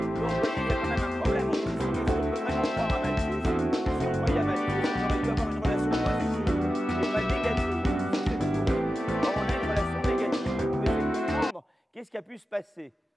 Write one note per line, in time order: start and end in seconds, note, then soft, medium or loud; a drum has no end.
0.00 0.74 A3 medium
0.00 1.76 A3 medium
0.00 0.74 C4 medium
0.00 0.74 E4 medium
0.00 0.74 G4 medium
0.00 1.76 G4 medium
0.00 1.76 C5 loud
0.00 muted clean electric guitar stroke soft
0.00 closed hi-hat soft
0.15 0.36 A1 medium
0.15 muted clean electric guitar stroke soft
0.15 closed hi-hat medium
0.29 0.46 E4 soft
0.29 0.46 G4 medium
0.29 0.46 C5 medium
0.29 snare soft
0.29 closed hi-hat medium
0.44 snare loud
0.56 0.67 C2 medium
0.56 muted clean electric guitar stroke medium
0.56 closed hi-hat soft
0.69 0.91 E4 medium
0.69 0.83 G4 medium
0.69 0.83 C5 loud
0.69 kick medium
0.69 closed hi-hat medium
0.83 0.94 D2 medium
0.83 muted clean electric guitar stroke medium
0.83 closed hi-hat medium
0.97 1.18 E2 loud
0.97 kick medium
0.97 closed hi-hat medium
1.11 muted clean electric guitar stroke soft
1.11 closed hi-hat soft
1.24 1.46 C2 medium
1.24 1.68 A3 medium
1.24 1.68 C4 medium
1.24 1.46 E4 medium
1.24 1.69 E4 medium
1.24 1.38 G4 medium
1.24 1.69 G4 medium
1.24 1.38 C5 loud
1.24 kick loud
1.24 closed hi-hat medium
1.39 muted clean electric guitar stroke soft
1.39 closed hi-hat medium
1.53 muted clean electric guitar stroke soft
1.53 snare loud
1.65 1.76 A1 medium
1.65 muted clean electric guitar stroke soft
1.65 snare soft
1.65 closed hi-hat soft
1.79 1.90 C2 loud
1.79 2.01 B3 medium
1.79 2.01 C4 medium
1.79 1.93 E4 medium
1.79 2.02 E4 medium
1.79 1.92 G4 medium
1.79 2.02 G4 medium
1.79 1.92 C5 medium
1.79 closed hi-hat medium
1.93 2.08 C#2 medium
1.93 2.06 E4 medium
1.93 2.07 G4 medium
1.93 2.06 C5 medium
1.93 closed hi-hat medium
2.06 2.29 D2 loud
2.06 2.93 A3 medium
2.06 3.96 C4 medium
2.06 2.94 C4 medium
2.06 2.28 D4 medium
2.06 2.94 E4 medium
2.06 2.20 F#4 medium
2.06 2.94 F#4 loud
2.06 3.95 A4 medium
2.06 2.19 C5 medium
2.06 3.95 E5 loud
2.06 kick loud
2.06 closed hi-hat medium
2.20 muted clean electric guitar stroke medium
2.20 closed hi-hat soft
2.34 muted clean electric guitar stroke soft
2.34 closed hi-hat medium
2.48 2.59 D2 loud
2.48 2.66 D4 soft
2.48 2.65 F#4 medium
2.48 2.65 C5 medium
2.48 snare soft
2.48 closed hi-hat medium
2.64 snare loud
2.76 2.87 A1 medium
2.76 muted clean electric guitar stroke medium
2.76 snare soft
2.76 closed hi-hat soft
2.90 3.11 D4 medium
2.90 3.03 F#4 medium
2.90 3.02 C5 medium
2.90 kick loud
2.90 closed hi-hat medium
3.03 3.14 C2 medium
3.03 muted clean electric guitar stroke medium
3.03 closed hi-hat medium
3.17 3.39 D2 loud
3.17 kick medium
3.17 closed hi-hat medium
3.31 muted clean electric guitar stroke medium
3.31 closed hi-hat soft
3.44 3.66 E2 medium
3.44 3.88 A3 medium
3.44 3.88 C4 medium
3.44 3.66 D4 medium
3.44 3.88 E4 medium
3.44 3.59 F#4 medium
3.44 3.88 F#4 medium
3.44 3.58 C5 loud
3.44 kick medium
3.44 closed hi-hat medium
3.59 muted clean electric guitar stroke medium
3.59 closed hi-hat medium
3.73 muted clean electric guitar stroke soft
3.73 snare loud
3.85 3.97 D2 loud
3.85 3.99 D4 medium
3.85 3.99 F#4 medium
3.85 3.99 C5 medium
3.85 kick medium
3.85 snare soft
3.85 closed hi-hat soft
3.99 4.10 F1 loud
3.99 4.21 A3 medium
3.99 4.21 C4 medium
3.99 4.21 E4 medium
3.99 4.22 F#4 medium
3.99 muted clean electric guitar stroke soft
3.99 closed hi-hat medium
4.13 4.27 F#1 medium
4.13 muted clean electric guitar stroke soft
4.13 closed hi-hat medium
4.27 4.48 G1 loud
4.27 5.14 A3 medium
4.27 5.62 B3 medium
4.27 5.14 B3 medium
4.27 4.49 D4 medium
4.27 5.14 D4 medium
4.27 4.34 F4 medium
4.27 4.41 F#4 medium
4.27 5.62 G4 medium
4.27 4.40 B4 medium
4.27 5.62 D5 loud
4.27 kick loud
4.27 closed hi-hat medium
4.35 5.18 F#4 loud
4.41 muted clean electric guitar stroke soft
4.41 closed hi-hat soft
4.55 muted clean electric guitar stroke soft
4.55 closed hi-hat medium
4.67 4.78 G1 medium
4.67 4.86 D4 medium
4.67 4.86 F#4 medium
4.67 4.85 B4 medium
4.67 closed hi-hat medium
4.84 snare loud
4.95 5.06 B1 medium
4.95 muted clean electric guitar stroke soft
4.95 snare soft
4.95 closed hi-hat soft
5.09 5.31 D4 medium
5.09 5.23 F#4 loud
5.09 5.22 B4 medium
5.09 kick medium
5.09 closed hi-hat medium
5.23 5.33 C2 medium
5.23 muted clean electric guitar stroke soft
5.23 closed hi-hat medium
5.37 5.58 D2 medium
5.37 kick medium
5.37 closed hi-hat medium
5.51 muted clean electric guitar stroke soft
5.51 closed hi-hat soft
5.64 5.86 B1 medium
5.64 5.89 A3 medium
5.64 5.89 B3 medium
5.64 5.86 D4 medium
5.64 5.92 D4 medium
5.64 5.78 F#4 medium
5.64 5.91 F#4 medium
5.64 5.77 B4 medium
5.64 kick loud
5.64 closed hi-hat medium
5.79 muted clean electric guitar stroke soft
5.79 closed hi-hat medium
5.91 6.03 B1 medium
5.91 6.13 A3 medium
5.91 6.13 B3 medium
5.91 6.19 B3 medium
5.91 6.14 D#4 medium
5.91 6.14 F#4 loud
5.91 6.19 A4 medium
5.91 6.19 D#5 medium
5.91 muted clean electric guitar stroke soft
5.91 snare loud
6.06 6.17 A1 medium
6.06 6.19 A3 medium
6.06 6.19 D#4 medium
6.06 6.20 F#4 medium
6.06 kick medium
6.06 snare soft
6.06 closed hi-hat soft
6.19 6.33 D2 medium
6.19 6.41 A3 medium
6.19 6.41 B3 medium
6.19 6.41 D#4 medium
6.19 6.42 F#4 medium
6.19 muted clean electric guitar stroke soft
6.19 open hi-hat medium
6.33 6.47 D#2 medium
6.33 muted clean electric guitar stroke soft
6.33 closed hi-hat medium
6.46 6.68 E2 loud
6.46 7.33 G3 medium
6.46 6.69 G3 medium
6.46 8.35 B3 medium
6.46 7.33 B3 medium
6.46 7.33 D4 medium
6.46 6.61 D4 medium
6.46 7.34 F#4 medium
6.46 6.60 F#4 medium
6.46 8.35 G4 medium
6.46 8.35 E5 loud
6.46 kick loud
6.46 closed hi-hat medium
6.61 muted clean electric guitar stroke soft
6.61 closed hi-hat soft
6.75 muted clean electric guitar stroke soft
6.75 closed hi-hat medium
6.89 6.99 E2 medium
6.89 7.06 G3 medium
6.89 7.06 D4 medium
6.89 7.05 F#4 medium
6.89 snare soft
6.89 closed hi-hat medium
7.03 snare loud
7.16 7.27 B1 medium
7.16 snare soft
7.16 closed hi-hat soft
7.29 7.51 G3 medium
7.29 7.43 D4 loud
7.29 7.43 F#4 loud
7.29 kick medium
7.29 closed hi-hat medium
7.43 7.54 D2 medium
7.43 muted clean electric guitar stroke medium
7.43 closed hi-hat medium
7.57 7.78 E2 loud
7.57 kick medium
7.57 closed hi-hat medium
7.71 muted clean electric guitar stroke medium
7.71 closed hi-hat soft
7.83 8.06 F#2 medium
7.83 8.27 G3 medium
7.83 8.06 G3 medium
7.83 8.28 B3 medium
7.83 8.28 D4 medium
7.83 7.98 D4 medium
7.83 8.28 F#4 medium
7.83 7.98 F#4 loud
7.83 kick loud
7.83 closed hi-hat medium
7.99 muted clean electric guitar stroke soft
7.99 closed hi-hat soft
8.13 muted clean electric guitar stroke soft
8.13 snare loud
8.26 8.37 D2 loud
8.26 8.38 G3 medium
8.26 8.39 D4 medium
8.26 8.39 F#4 medium
8.26 kick medium
8.26 snare soft
8.26 closed hi-hat soft
8.40 8.50 G1 loud
8.40 8.61 G3 medium
8.40 8.61 B3 medium
8.40 8.62 D4 medium
8.40 8.62 E4 medium
8.40 muted clean electric guitar stroke soft
8.40 closed hi-hat medium
8.53 8.64 G#1 medium
8.53 muted clean electric guitar stroke medium
8.53 closed hi-hat medium
8.67 8.88 A1 loud
8.67 10.55 A3 medium
8.67 9.53 B3 medium
8.67 9.54 C4 medium
8.67 8.88 E4 medium
8.67 9.54 E4 medium
8.67 10.55 G4 medium
8.67 8.80 G4 medium
8.67 9.54 G4 loud
8.67 8.80 C5 medium
8.67 10.55 D5 loud
8.67 kick loud
8.67 closed hi-hat medium
8.81 muted clean electric guitar stroke soft
8.95 muted clean electric guitar stroke soft
8.95 closed hi-hat medium
9.08 9.18 A1 medium
9.08 9.25 E4 medium
9.08 9.25 G4 medium
9.08 9.25 C5 medium
9.08 closed hi-hat medium
9.23 snare loud
9.36 9.46 C2 medium
9.36 muted clean electric guitar stroke soft
9.36 snare soft
9.36 closed hi-hat soft
9.49 9.71 E4 medium
9.49 9.63 G4 medium
9.49 9.62 C5 medium
9.49 kick medium
9.49 closed hi-hat medium
9.63 9.73 D2 medium
9.63 muted clean electric guitar stroke medium
9.63 closed hi-hat medium
9.76 9.98 E2 loud
9.76 muted clean electric guitar stroke soft
9.76 kick medium
9.76 closed hi-hat medium
9.91 muted clean electric guitar stroke soft
10.04 10.47 B3 medium
10.04 10.47 C4 medium
10.04 10.18 E4 medium
10.04 10.48 E4 medium
10.04 10.17 G4 loud
10.04 10.48 G4 medium
10.04 10.17 C5 loud
10.04 kick loud
10.04 closed hi-hat medium
10.18 10.31 E4 medium
10.18 10.31 G4 medium
10.18 10.31 C5 medium
10.18 closed hi-hat medium
10.32 muted clean electric guitar stroke soft
10.32 snare loud
10.45 10.56 C2 medium
10.45 10.58 E4 medium
10.45 10.58 G4 medium
10.45 10.59 C5 medium
10.45 snare soft
10.45 closed hi-hat soft
10.58 10.70 C2 medium
10.58 10.80 B3 medium
10.58 10.80 C4 medium
10.58 10.81 E4 medium
10.58 10.81 G4 medium
10.58 muted clean electric guitar stroke soft
10.58 closed hi-hat medium
10.73 10.83 C#2 medium
10.73 muted clean electric guitar stroke soft
10.73 closed hi-hat medium
10.86 11.08 D2 loud
10.86 11.51 A3 medium
10.86 11.51 C4 medium
10.86 11.08 D4 medium
10.86 11.51 E4 medium
10.86 11.51 F#4 medium
10.86 11.00 F#4 medium
10.86 11.51 F#4 loud
10.86 11.51 C5 loud
10.86 10.99 C5 loud
10.86 kick loud
10.86 closed hi-hat medium
11.00 muted clean electric guitar stroke soft
11.00 closed hi-hat soft
11.14 muted clean electric guitar stroke soft
11.14 closed hi-hat medium
11.27 11.39 D2 loud
11.27 11.45 D4 soft
11.27 11.45 F#4 medium
11.27 11.44 C5 medium
11.27 snare soft
11.27 closed hi-hat medium
11.42 snare loud